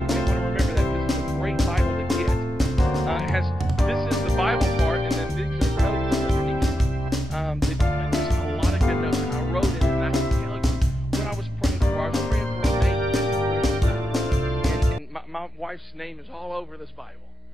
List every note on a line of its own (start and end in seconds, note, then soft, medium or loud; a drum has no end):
0.00 0.20 C2 medium
0.00 0.55 C3 medium
0.00 0.73 F3 medium
0.00 0.74 A3 soft
0.00 0.74 C4 medium
0.09 0.74 A3 medium
0.09 0.74 C4 medium
0.09 0.74 F4 medium
0.09 0.14 A#4 medium
0.09 snare loud
0.09 closed hi-hat medium
0.16 0.76 C5 loud
0.27 0.54 A#1 medium
0.27 kick medium
0.27 closed hi-hat medium
0.59 0.75 A1 medium
0.59 kick medium
0.59 snare loud
0.59 closed hi-hat medium
0.76 1.20 C2 loud
0.76 1.55 C3 medium
0.76 1.74 E3 medium
0.76 1.63 G3 medium
0.76 1.74 G3 soft
0.76 1.63 C4 medium
0.76 1.74 C4 medium
0.76 1.63 E4 medium
0.76 1.63 C5 loud
0.76 kick loud
0.76 closed hi-hat medium
1.09 snare loud
1.09 closed hi-hat medium
1.27 1.55 D2 medium
1.27 closed hi-hat medium
1.59 1.75 G1 medium
1.59 kick medium
1.59 snare loud
1.59 closed hi-hat medium
1.77 2.20 F1 loud
1.77 2.15 F3 soft
1.77 2.00 A3 medium
1.77 2.15 A3 soft
1.77 2.00 C4 medium
1.77 2.16 C4 medium
1.77 2.00 F4 medium
1.77 2.00 C5 medium
1.77 kick loud
1.77 closed hi-hat medium
2.09 2.74 A3 medium
2.09 2.75 C4 medium
2.09 2.75 F4 medium
2.09 2.28 C5 medium
2.09 snare loud
2.09 closed hi-hat medium
2.28 2.55 A1 medium
2.28 2.58 A5 medium
2.28 kick medium
2.28 closed hi-hat medium
2.60 2.76 C2 medium
2.60 2.77 C5 medium
2.60 kick medium
2.60 snare loud
2.60 closed hi-hat medium
2.77 3.05 D2 medium
2.77 3.56 D3 medium
2.77 3.15 F#3 medium
2.77 3.64 A#3 medium
2.77 3.16 A#3 medium
2.77 3.16 C4 medium
2.77 3.64 D4 medium
2.77 3.64 F#4 medium
2.77 3.64 C5 medium
2.77 kick loud
2.77 snare soft
2.94 snare medium
3.10 3.26 D#2 medium
3.10 3.27 A#5 medium
3.19 high tom medium
3.28 3.56 F2 medium
3.28 3.59 G#5 medium
3.28 mid tom medium
3.60 3.76 F1 medium
3.60 4.08 F#5 medium
3.60 floor tom medium
3.69 floor tom medium
3.78 4.21 G1 loud
3.78 4.57 G2 medium
3.78 5.08 G3 medium
3.78 4.01 A#3 medium
3.78 5.08 A#3 soft
3.78 4.01 D4 medium
3.78 5.09 D4 medium
3.78 4.01 G4 medium
3.78 4.01 D5 medium
3.78 kick loud
3.78 closed hi-hat medium
4.10 4.76 A#3 medium
4.10 4.76 D4 medium
4.10 4.76 G4 medium
4.10 4.76 D5 medium
4.10 snare loud
4.10 closed hi-hat medium
4.29 4.56 A#1 medium
4.29 4.62 C5 loud
4.29 kick medium
4.29 closed hi-hat medium
4.60 4.77 G1 medium
4.60 4.79 D5 loud
4.60 kick medium
4.60 snare medium
4.60 closed hi-hat medium
4.79 5.22 A#1 medium
4.79 5.76 G4 medium
4.79 5.64 C5 loud
4.79 kick loud
4.79 closed hi-hat medium
5.09 5.26 G3 soft
5.09 5.27 A#3 soft
5.09 5.27 D4 medium
5.09 snare medium
5.09 closed hi-hat medium
5.29 5.56 D2 medium
5.29 closed hi-hat medium
5.59 5.77 A#1 medium
5.59 5.79 A#4 medium
5.59 kick medium
5.59 snare loud
5.59 closed hi-hat medium
5.76 6.22 C2 medium
5.76 6.58 C3 medium
5.76 6.60 G3 medium
5.76 6.60 C4 medium
5.76 6.01 C4 medium
5.76 6.59 E4 medium
5.76 6.02 E4 medium
5.76 6.02 G4 medium
5.76 6.30 A4 medium
5.76 kick loud
5.76 closed hi-hat medium
5.80 6.02 E5 medium
6.10 6.76 C4 medium
6.10 6.76 E4 medium
6.10 6.76 G4 medium
6.10 6.77 E5 medium
6.10 snare loud
6.10 closed hi-hat medium
6.28 6.57 D2 medium
6.28 6.62 G4 medium
6.28 kick medium
6.28 closed hi-hat medium
6.60 6.77 E2 medium
6.60 6.77 G3 medium
6.60 6.78 C4 medium
6.60 6.78 E4 medium
6.60 kick medium
6.60 snare loud
6.60 closed hi-hat medium
6.78 7.23 C2 medium
6.78 7.08 G3 soft
6.78 7.08 C4 soft
6.78 7.09 E4 medium
6.78 kick loud
6.78 closed hi-hat medium
7.12 snare loud
7.12 closed hi-hat medium
7.30 7.57 D2 medium
7.30 closed hi-hat medium
7.62 7.78 C2 medium
7.62 kick medium
7.62 snare loud
7.62 closed hi-hat medium
7.79 8.23 D2 loud
7.79 8.58 D3 medium
7.79 8.76 A3 soft
7.79 8.02 D4 medium
7.79 8.77 D4 soft
7.79 8.03 F4 medium
7.79 8.77 F4 medium
7.79 8.03 A4 medium
7.79 8.03 F5 medium
7.79 kick loud
7.79 closed hi-hat medium
8.11 8.77 D4 medium
8.11 8.77 F4 medium
8.11 8.77 A4 medium
8.11 8.78 E5 medium
8.11 snare loud
8.11 closed hi-hat medium
8.30 8.58 E2 medium
8.30 kick medium
8.30 closed hi-hat medium
8.63 8.78 F2 medium
8.63 kick medium
8.63 snare medium
8.63 closed hi-hat medium
8.81 9.23 G1 loud
8.81 9.59 G2 medium
8.81 9.77 A3 medium
8.81 9.66 B3 medium
8.81 9.77 B3 soft
8.81 9.78 F4 medium
8.81 9.67 G4 medium
8.81 9.67 A4 medium
8.81 9.67 F5 medium
8.81 kick medium
8.81 closed hi-hat medium
9.13 snare loud
9.13 closed hi-hat medium
9.31 9.58 B1 medium
9.31 closed hi-hat medium
9.63 9.79 B1 medium
9.63 kick medium
9.63 snare loud
9.63 closed hi-hat medium
9.80 10.24 C2 medium
9.80 10.59 C3 medium
9.80 10.19 G3 medium
9.80 10.03 C4 medium
9.80 10.19 C4 soft
9.80 10.04 E4 medium
9.80 10.19 E4 medium
9.80 10.04 G4 medium
9.80 10.04 E5 medium
9.80 kick loud
9.80 closed hi-hat medium
10.13 10.78 C4 medium
10.13 10.78 E4 medium
10.13 10.78 G4 medium
10.13 10.79 E5 medium
10.13 snare loud
10.13 closed hi-hat medium
10.31 10.58 A1 medium
10.31 kick medium
10.31 closed hi-hat medium
10.63 10.79 A#1 medium
10.63 kick medium
10.63 snare loud
10.63 closed hi-hat medium
10.81 11.24 C2 medium
10.81 kick loud
10.81 closed hi-hat medium
11.13 11.30 G3 soft
11.13 11.30 C4 soft
11.13 11.30 E4 soft
11.13 snare loud
11.13 closed hi-hat medium
11.32 11.59 A1 medium
11.32 closed hi-hat medium
11.64 11.79 F1 medium
11.64 kick medium
11.64 snare loud
11.64 closed hi-hat medium
11.80 12.24 G1 loud
11.80 12.60 G2 medium
11.80 12.03 A#3 medium
11.80 12.04 D4 medium
11.80 12.04 G4 medium
11.80 12.04 D5 medium
11.80 kick loud
11.80 closed hi-hat medium
12.13 12.78 A#3 medium
12.13 12.78 D4 medium
12.13 12.78 G4 medium
12.13 12.79 C5 medium
12.13 snare loud
12.13 closed hi-hat medium
12.31 12.59 A1 medium
12.31 12.64 C5 loud
12.31 kick medium
12.31 closed hi-hat medium
12.62 12.79 A#1 medium
12.62 13.77 G3 medium
12.62 13.78 A#3 soft
12.62 13.31 D4 medium
12.62 13.31 G4 medium
12.62 13.31 A#4 medium
12.62 13.34 D5 loud
12.62 kick medium
12.62 snare medium
12.62 closed hi-hat medium
12.82 13.09 G1 medium
12.82 kick loud
12.82 closed hi-hat medium
13.13 13.29 A1 medium
13.13 snare loud
13.13 closed hi-hat medium
13.31 13.59 G1 medium
13.31 13.79 D4 medium
13.31 13.79 G4 medium
13.31 13.84 A#4 medium
13.31 closed hi-hat medium
13.63 13.79 G1 medium
13.63 kick medium
13.63 snare loud
13.63 closed hi-hat medium
13.81 14.25 A1 loud
13.81 14.60 A2 medium
13.81 14.04 A3 medium
13.81 14.04 D4 medium
13.81 14.64 D4 medium
13.81 14.05 F4 medium
13.81 14.32 F4 medium
13.81 14.31 A4 medium
13.81 14.05 D5 medium
13.81 kick loud
13.81 closed hi-hat medium
14.13 14.78 A3 medium
14.13 14.79 D4 medium
14.13 14.79 F4 medium
14.13 14.79 C5 medium
14.13 snare loud
14.13 closed hi-hat medium
14.32 14.59 C2 medium
14.32 14.98 F4 medium
14.32 14.98 A4 medium
14.32 14.79 C5 medium
14.32 kick medium
14.32 closed hi-hat medium
14.64 14.80 A#1 medium
14.64 14.98 F3 medium
14.64 14.98 A3 medium
14.64 14.98 D4 medium
14.64 kick medium
14.64 snare loud
14.64 closed hi-hat medium
14.82 14.98 A1 medium
14.82 kick loud
14.82 closed hi-hat medium